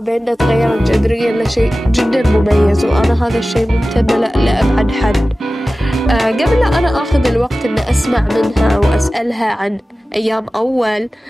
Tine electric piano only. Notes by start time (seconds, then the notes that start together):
0.40 D#4 E4 F#4 B4
1.98 D#4 E4 F#4 B4
2.24 D#4 E4 F#4 B4
2.50 C#4 F4 F#4 G#4
4.08 C#4 F4 F#4 G#4
4.34 C#4 F4 F#4 G#4
4.60 C4 D4 G4 B4
6.06 D5
6.18 E5
6.32 C5
6.45 D4 E4 A4 C#5
8.29 D4 E4 A4 C#5
8.56 D4 E4 A4 E5
8.83 D#4 E4 F#4 B4